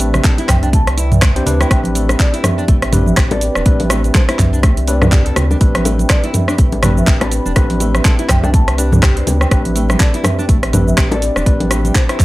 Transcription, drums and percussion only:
0.00 open hi-hat, shaker
0.13 cross-stick, closed hi-hat, muted conga, high conga, low conga, shaker
0.24 kick, clap, closed hi-hat, shaker
0.38 closed hi-hat
0.49 kick, cross-stick, clap, mid tom, open hi-hat, high conga, shaker
0.63 closed hi-hat, shaker
0.73 kick, closed hi-hat, shaker
0.87 cross-stick, closed hi-hat, muted conga
0.98 open hi-hat, shaker
1.12 closed hi-hat, mid tom, high conga, low conga, shaker
1.22 kick, cross-stick, clap, closed hi-hat, muted conga, low conga, shaker
1.36 closed hi-hat
1.46 open hi-hat, low conga, shaker
1.61 cross-stick, closed hi-hat, muted conga, shaker
1.71 kick, cross-stick, closed hi-hat, shaker
1.84 closed hi-hat, high conga
1.95 open hi-hat, shaker
2.09 cross-stick, closed hi-hat, low bongo, muted conga, high conga, shaker
2.20 kick, clap, closed hi-hat, shaker
2.34 closed hi-hat
2.44 cross-stick, mid tom, open hi-hat, low bongo, muted conga, high conga, shaker
2.59 shaker
2.68 kick, closed hi-hat, shaker
2.82 cross-stick, closed hi-hat, muted conga
2.92 mid tom, open hi-hat, low bongo, high conga, low conga, shaker
3.06 high conga, shaker
3.17 kick, cross-stick, clap, closed hi-hat, shaker
3.31 closed hi-hat, high bongo, low bongo
3.41 open hi-hat, shaker
3.55 cross-stick, muted conga, shaker
3.66 kick, closed hi-hat, shaker
3.80 open hi-hat, low bongo, high conga
3.90 cross-stick, open hi-hat, high bongo, shaker
4.04 closed hi-hat, muted conga, high conga, shaker
4.15 kick, clap, closed hi-hat, low bongo, shaker
4.29 cross-stick, closed hi-hat
4.39 kick, clap, mid tom, open hi-hat, high conga, shaker
4.54 shaker
4.63 kick, cross-stick, closed hi-hat, low bongo, shaker
4.77 closed hi-hat, muted conga
4.88 open hi-hat, shaker
5.02 cross-stick, mid tom, low bongo, high conga, low conga, shaker
5.12 kick, clap, closed hi-hat, muted conga, low conga, shaker
5.26 closed hi-hat
5.36 cross-stick, open hi-hat, high bongo, low conga, shaker
5.51 low bongo, muted conga, shaker
5.61 kick, closed hi-hat, shaker
5.75 cross-stick, closed hi-hat, high conga
5.85 open hi-hat, low bongo, shaker
5.99 closed hi-hat, muted conga, high conga, shaker
6.10 kick, cross-stick, clap, closed hi-hat, shaker
6.24 closed hi-hat
6.33 mid tom, open hi-hat, low bongo, muted conga, high conga, shaker
6.48 cross-stick, shaker
6.58 kick, closed hi-hat, shaker
6.72 closed hi-hat, low bongo, muted conga
6.83 cross-stick, mid tom, open hi-hat, high conga, low conga, shaker
6.97 high conga, shaker
7.07 kick, clap, closed hi-hat, shaker
7.21 cross-stick, closed hi-hat, high bongo, low bongo
7.32 open hi-hat, shaker
7.46 muted conga, shaker
7.56 kick, cross-stick, closed hi-hat, low bongo, shaker
7.70 open hi-hat, high conga
7.80 open hi-hat, high bongo, shaker
7.95 cross-stick, closed hi-hat, muted conga, high conga, shaker
8.05 kick, clap, closed hi-hat, low bongo, shaker
8.19 closed hi-hat
8.29 kick, cross-stick, clap, mid tom, open hi-hat, high conga, shaker
8.43 low bongo, shaker
8.54 kick, closed hi-hat, shaker
8.68 cross-stick, closed hi-hat, muted conga
8.78 open hi-hat, shaker
8.92 mid tom, low bongo, high conga, low conga, shaker
9.02 kick, cross-stick, clap, closed hi-hat, muted conga, low conga, shaker
9.17 closed hi-hat
9.27 open hi-hat, high bongo, low bongo, low conga, shaker
9.41 cross-stick, muted conga, shaker
9.51 kick, cross-stick, closed hi-hat, shaker
9.65 closed hi-hat, high conga
9.76 open hi-hat, shaker
9.89 cross-stick, closed hi-hat, low bongo, muted conga, high conga, shaker
10.00 kick, clap, closed hi-hat, shaker
10.14 closed hi-hat
10.24 cross-stick, mid tom, open hi-hat, low bongo, muted conga, high conga, shaker
10.39 shaker
10.49 kick, closed hi-hat, shaker
10.63 cross-stick, closed hi-hat, muted conga
10.73 mid tom, open hi-hat, low bongo, high conga, low conga, shaker
10.87 high conga, shaker
10.98 kick, cross-stick, clap, closed hi-hat, shaker
11.11 closed hi-hat, high bongo, low bongo
11.22 open hi-hat, shaker
11.36 cross-stick, muted conga, shaker
11.46 kick, closed hi-hat, shaker
11.60 open hi-hat, low bongo, high conga
11.71 cross-stick, open hi-hat, high bongo, shaker
11.85 closed hi-hat, muted conga, high conga, shaker
11.95 kick, clap, closed hi-hat, low bongo, shaker
12.09 cross-stick, closed hi-hat
12.20 kick, clap, mid tom, open hi-hat, high conga, shaker

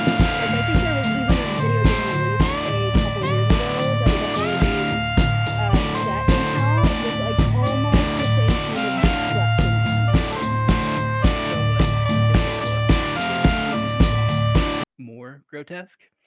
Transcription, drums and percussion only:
0.05 snare, tambourine
0.20 kick, snare, crash, tambourine
0.47 tambourine
0.75 kick, snare, tambourine, crash
1.03 tambourine
1.29 kick, snare, crash
1.59 tambourine
1.85 kick, snare, tambourine, crash
2.14 tambourine
2.40 kick, snare, tambourine, crash
2.71 tambourine
2.95 kick, snare, tambourine, crash
3.26 tambourine
3.50 kick, snare, crash
3.81 tambourine
4.06 kick, snare, tambourine, crash
4.35 tambourine
4.61 kick, snare, tambourine, crash
4.91 tambourine
5.17 kick, snare, tambourine, crash
5.47 tambourine
5.73 kick, snare, crash
6.03 tambourine
6.28 kick, snare, tambourine, crash
6.58 tambourine
6.84 kick, snare, tambourine, crash
7.13 tambourine
7.39 kick, snare, tambourine, crash
7.66 tambourine
7.93 kick, snare, crash
8.23 tambourine
8.48 kick, snare, tambourine, crash
8.78 tambourine
9.03 kick, snare, tambourine, crash
9.34 tambourine
9.58 kick, snare, tambourine, crash
9.87 tambourine
10.14 kick, snare, crash
10.43 tambourine
10.68 kick, snare, tambourine, crash
10.97 tambourine
11.24 kick, snare, tambourine, crash
11.55 tambourine
11.79 kick, snare, tambourine, crash
12.09 tambourine
12.34 kick, snare, crash
12.65 tambourine
12.89 kick, snare, tambourine, crash
13.21 tambourine
13.44 kick, snare, crash
13.49 tambourine
13.76 tambourine
14.00 kick, snare, tambourine, crash
14.29 tambourine
14.55 kick, snare, crash

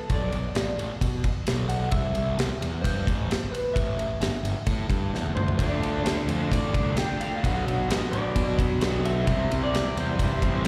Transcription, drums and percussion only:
0.10 kick, ride
0.32 ride
0.55 snare, ride
0.79 ride
1.01 kick, ride
1.24 kick, ride
1.47 snare, ride
1.69 ride
1.91 kick, ride
2.15 ride
2.39 snare, ride
2.62 ride
2.84 kick, ride
3.07 kick, ride
3.31 snare, ride
3.54 ride
3.76 kick, ride
3.99 ride
4.22 snare, ride
4.45 ride
4.67 kick, ride
4.90 kick, ride
5.15 snare
5.26 high tom
5.37 mid tom
5.48 floor tom
5.59 kick, ride
5.83 ride
6.06 snare, ride
6.29 ride
6.52 kick, ride
6.74 kick, ride
6.97 snare, ride
7.21 ride
7.44 kick, ride
7.68 ride
7.90 snare, ride
8.13 ride
8.36 kick, ride
8.59 kick, ride
8.81 snare, ride
9.05 ride
9.27 kick, ride
9.51 ride
9.75 snare, ride
9.97 ride
10.19 kick, ride
10.42 kick, ride

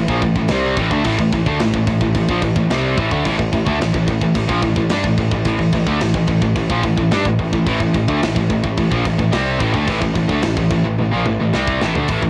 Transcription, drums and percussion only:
0.08 kick
0.22 kick, crash
0.36 kick
0.48 snare, crash
0.77 kick, crash
0.91 kick
1.04 kick, crash
1.19 kick
1.32 kick, crash
1.46 kick
1.59 snare, crash
1.74 kick
1.87 kick, crash
2.01 kick
2.15 kick, crash
2.29 kick
2.42 kick, crash
2.56 kick
2.70 snare, crash
2.98 kick, crash
3.11 kick
3.25 kick, crash
3.39 kick
3.53 kick, crash
3.67 kick
3.81 snare, crash
3.94 kick
4.08 kick, crash
4.22 kick
4.35 kick, crash
4.49 kick
4.63 kick, crash
4.76 kick
4.89 snare, crash
5.04 kick
5.18 kick, crash
5.31 kick
5.45 kick, crash
5.59 kick
5.72 kick, crash
5.87 kick
6.00 snare, crash
6.14 kick
6.27 kick, crash
6.42 kick
6.56 kick, crash
6.70 kick
6.83 kick, crash
6.98 kick
7.11 snare, crash
7.25 kick
7.39 kick, crash
7.53 kick
7.66 kick, crash
7.80 kick
7.94 kick, crash
8.08 kick
8.23 snare, crash
8.36 kick
8.50 kick, crash
8.64 kick
8.77 kick, crash
8.92 kick
9.05 kick, crash
9.19 kick
9.32 snare, crash
9.60 kick, crash
9.74 kick
9.87 kick, crash
10.02 kick
10.15 kick, crash
10.29 kick
10.42 snare, crash
10.57 kick
10.70 kick, crash
10.98 high tom
11.26 mid tom
11.54 snare
11.67 kick
11.81 snare
11.95 floor tom
12.08 kick, open hi-hat
12.22 kick

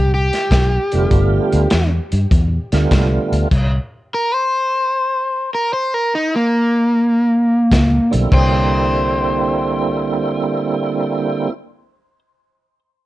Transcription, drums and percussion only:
0.33 snare, closed hi-hat
0.51 kick, snare, closed hi-hat
0.92 closed hi-hat
1.11 kick, closed hi-hat
1.52 closed hi-hat
1.70 snare, closed hi-hat
2.12 closed hi-hat
2.31 kick, closed hi-hat
2.72 snare, closed hi-hat
2.91 kick, snare, closed hi-hat
3.33 closed hi-hat
3.51 kick, closed hi-hat, crash
7.72 kick, snare, closed hi-hat
8.13 closed hi-hat
8.32 kick, crash

